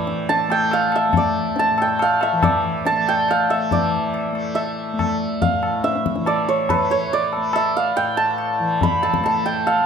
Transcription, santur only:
0.00 1.17 D5 medium
0.00 0.79 E5 medium
0.00 0.51 G5 loud
0.29 1.59 A5 loud
0.51 1.81 G5 medium
0.73 1.02 F5 medium
0.96 2.08 E5 medium
1.17 2.43 D5 medium
1.59 2.86 A5 medium
1.82 3.08 G5 medium
2.02 2.29 F5 medium
2.23 3.37 E5 medium
2.43 3.72 D5 medium
2.86 4.80 A5 loud
3.08 5.16 G5 medium
3.31 3.56 F5 medium
3.50 4.55 E5 medium
3.72 6.19 D5 medium
4.55 5.48 E5 medium
5.42 5.90 F5 medium
5.84 7.55 E5 medium
6.27 6.55 D5 medium
6.49 6.91 C#5 medium
6.70 9.43 B4 medium
6.91 7.19 C#5 medium
7.13 9.60 D5 medium
7.56 7.83 E5 medium
7.77 9.66 F5 medium
7.97 9.45 G5 medium
8.17 9.03 A5 medium
8.83 9.85 B5 loud
9.03 9.25 A5 medium
9.26 9.85 A5 medium
9.46 9.85 G5 medium
9.67 9.85 F5 medium

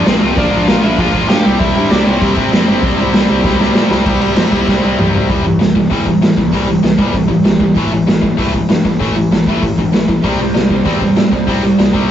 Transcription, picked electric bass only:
0.06 0.17 A#1 loud
0.23 0.33 C2 medium
0.37 0.48 A#1 loud
0.54 0.64 A#1 loud
0.69 0.80 A#1 loud
0.84 0.95 A#1 medium
0.98 1.09 A#1 loud
1.14 1.25 A#1 medium
1.31 1.41 G2 loud
1.46 1.56 C2 loud
1.60 1.71 C2 loud
1.77 1.87 G2 medium
1.92 2.02 C2 loud
2.07 2.17 C2 medium
2.22 2.32 C2 loud
2.37 2.48 C3 medium
2.53 2.63 F2 loud
2.69 2.79 G1 medium
2.83 2.93 C2 loud
2.98 3.09 C2 loud
3.13 3.24 C2 loud
3.30 3.40 C2 medium
3.44 3.55 C2 medium
3.60 3.70 C2 medium
3.74 3.85 A#2 loud
3.90 4.01 C2 medium
4.06 4.16 C2 loud
4.21 4.32 C2 medium
4.37 4.47 F2 loud
4.53 4.63 C2 medium
4.68 4.78 C2 loud
4.85 4.95 C2 medium
5.00 5.10 C2 loud
5.15 5.25 C2 medium
5.30 5.41 C2 medium
5.46 5.57 C2 medium
5.61 5.84 C2 medium
5.91 6.14 E2 medium
6.21 6.33 A2 medium
6.38 6.49 C2 medium
6.53 6.76 C2 loud
6.83 6.95 C2 medium
6.99 7.10 C2 medium
7.14 7.26 C2 medium
7.30 7.41 A1 medium
7.45 7.68 C2 loud
7.76 7.88 A1 medium
7.92 8.04 A1 medium
8.08 8.31 A1 loud
8.39 8.62 C2 medium
8.70 8.81 G2 medium
8.85 8.97 A1 medium
9.01 9.24 A1 loud
9.31 9.43 A1 loud
9.48 9.59 A1 medium
9.62 9.74 A1 medium
9.78 9.90 G1 medium
9.93 10.17 A1 medium
10.24 10.36 C2 medium
10.40 10.52 C2 medium
10.56 10.79 C2 medium
10.86 11.09 E2 medium
11.18 11.29 A2 medium
11.32 11.44 C2 medium
11.48 11.71 C2 medium
11.79 11.91 C2 medium
11.94 12.06 C2 medium

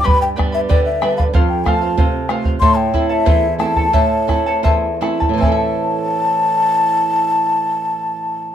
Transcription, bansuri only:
0.06 0.21 B5 loud
0.22 0.29 G5 medium
0.54 0.60 E5 loud
0.69 0.84 D5 medium
0.85 1.15 E5 medium
1.17 1.24 F5 medium
1.48 1.66 G5 medium
1.64 2.28 A5 loud
2.60 2.78 C6 loud
2.76 3.08 G5 medium
3.09 3.55 E5 loud
3.09 3.13 F5 loud
3.59 4.97 A5 loud
5.40 5.57 G#5 loud
5.57 8.55 A5 loud

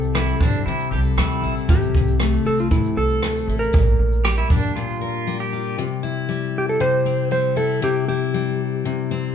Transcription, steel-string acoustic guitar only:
0.00 0.66 C3 medium
0.00 0.14 G3 medium
0.00 0.42 C4 medium
0.00 1.43 E4 medium
0.00 0.93 A4 medium
0.15 1.17 G3 medium
0.42 2.46 C4 medium
0.68 1.68 C3 medium
0.93 2.98 A4 medium
1.18 1.74 G3 medium
1.44 3.49 E4 medium
1.69 2.70 C3 medium
2.20 3.22 A3 medium
2.46 3.79 C4 medium
2.71 3.73 C3 medium
2.98 3.79 A4 medium
3.23 3.79 A3 medium
3.50 3.80 E4 medium
3.73 4.75 A#2 medium
4.26 5.27 G3 medium
4.51 5.84 D4 soft
4.76 5.78 A#2 medium
5.01 5.83 A#4 medium
5.27 6.28 G3 medium
5.53 5.84 F4 medium
5.78 6.79 C3 medium
6.03 7.56 E4 medium
6.29 7.30 G3 medium
6.80 7.81 C3 medium
7.06 9.11 C4 medium
7.31 8.33 G3 medium
7.56 8.08 E4 medium
7.82 8.84 C3 medium
8.08 9.34 E4 medium
8.34 9.34 G3 medium
8.85 9.34 C3 medium
9.11 9.34 C4 medium

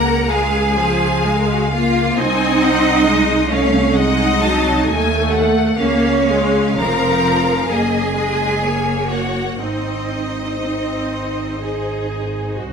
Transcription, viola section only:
0.00 0.31 A#3 loud
0.30 0.77 G#3 medium
0.76 1.24 F3 medium
1.24 1.71 G#3 medium
1.71 2.17 A#3 medium
2.16 3.05 C4 loud
3.05 3.49 G#3 medium
3.51 3.96 A3 medium
3.96 4.41 G#3 loud
4.41 4.86 F#3 loud
4.86 5.78 A3 loud
5.78 6.26 A#3 loud
6.28 6.78 G#3 loud
6.79 7.70 F3 medium
7.70 8.15 A#3 medium
8.15 8.63 G#3 medium
8.62 9.59 A#3 medium
9.59 10.49 C4 medium
10.59 11.57 C4 medium
11.60 12.57 G#4 medium
12.59 12.72 F#4 medium

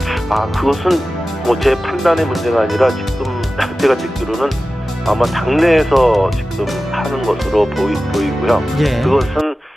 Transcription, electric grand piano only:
0.10 0.17 B4 medium
0.17 1.22 A4 loud
1.61 2.30 G4 loud
2.70 4.11 B4 loud
5.59 6.28 E5 loud
6.67 7.42 D5 loud
7.39 7.77 C5 loud
7.76 8.51 B4 loud
8.48 8.82 A4 medium
8.84 9.42 C5 medium

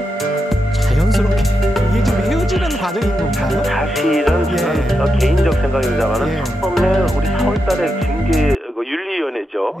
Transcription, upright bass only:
0.52 1.69 G#1 medium
1.77 2.47 G#1 medium
3.19 3.88 G#1 medium
4.27 4.82 D#2 medium
4.90 5.44 C2 loud
5.52 6.69 G1 medium
6.77 7.47 G1 medium
8.19 8.55 G1 medium

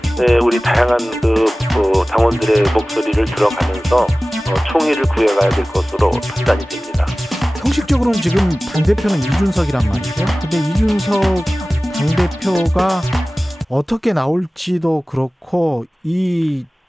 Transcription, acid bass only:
0.04 0.18 D4 medium
0.17 0.23 D3 loud
0.28 0.35 B2 loud
0.51 0.59 A3 loud
0.65 0.73 B2 loud
0.88 0.92 B3 medium
1.12 1.18 D4 medium
1.60 1.69 B2 loud
1.70 1.81 B3 loud
2.18 2.25 D3 medium
2.31 2.37 B2 loud
2.42 2.49 B2 medium
2.55 2.64 B2 loud
2.66 2.77 B3 loud
2.79 2.82 B3 medium
2.89 2.97 D4 medium
3.13 3.21 B1 loud
3.27 3.32 B2 loud
3.37 3.44 B2 medium
3.50 3.54 B3 medium
3.74 3.78 B3 medium
3.85 3.99 D4 medium
3.98 4.04 D3 loud
4.09 4.16 B2 loud
4.32 4.40 A3 loud
4.46 4.54 B2 loud
4.69 4.73 B3 medium
4.93 4.99 D4 medium
5.41 5.50 B2 loud
5.51 5.62 B3 loud
5.99 6.06 D3 medium
6.12 6.18 B2 loud
6.23 6.30 B2 medium
6.36 6.45 B2 loud
6.47 6.58 B3 loud
6.60 6.63 B3 medium
6.71 6.78 D4 medium
6.94 7.02 B1 loud
7.08 7.13 B2 loud
7.18 7.25 B2 medium
7.31 7.35 B3 medium
7.55 7.59 B3 medium
7.66 7.81 D4 medium
7.79 7.85 D3 loud
7.90 7.97 B2 loud
8.13 8.21 A3 loud
8.27 8.35 B2 loud
8.50 8.54 B3 medium
8.74 8.80 D4 medium
9.22 9.31 B2 loud
9.32 9.43 B3 loud
9.80 9.87 D3 medium
9.93 9.99 B2 loud
10.04 10.11 B2 medium
10.17 10.26 B2 loud
10.28 10.39 B3 loud
10.41 10.44 B3 medium
10.51 10.59 D4 medium
10.75 10.83 B1 loud
10.89 10.92 F#3 medium
10.99 11.06 B2 medium
11.12 11.16 B3 medium
11.36 11.40 B3 medium
11.47 11.62 D4 medium
11.60 11.66 D3 loud
11.71 11.78 B2 loud
11.94 12.02 A3 loud
12.08 12.16 B2 loud
12.31 12.35 B3 medium
12.55 12.61 D4 medium
13.03 13.12 B2 loud
13.13 13.24 B3 loud
13.61 13.65 D3 medium

